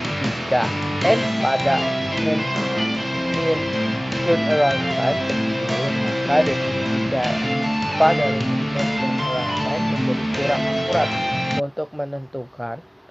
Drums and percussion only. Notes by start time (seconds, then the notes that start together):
0.05 kick
0.24 snare, crash
0.63 snare
0.82 floor tom
1.01 kick, crash
1.40 crash
1.60 kick
1.78 crash
2.17 kick, crash
2.56 snare, crash
2.95 crash
3.33 kick, crash
3.73 crash
4.12 kick, crash
4.51 crash
4.71 kick
4.91 crash
5.30 kick, crash
5.69 snare, crash
6.08 crash
6.46 kick, crash
6.86 crash
7.24 kick, crash
7.63 crash
7.82 kick
8.02 crash
8.40 kick, crash
8.79 snare, crash
9.18 crash
9.57 kick, crash
9.96 crash
10.34 kick, crash
10.73 crash
10.93 kick
11.11 crash
11.51 kick, crash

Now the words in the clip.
jika n pada min min turnaround time kecil maka definisi da pada rumus min turnaround time menjadi kurang akurat untuk menentukan